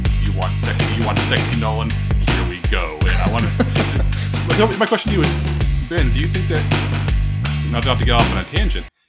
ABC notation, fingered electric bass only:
X:1
M:4/4
L:1/16
Q:"Swing 16ths" 1/4=81
K:Glyd
V:1 name="Fingered electric bass" clef=bass
G,,,8 D,,2 G,,,2 _B,,, z3 | G,,,8 _B,,, z2 D,,3 C,, z | G,,,8 D,,2 G,,,2 B,,, z3 |]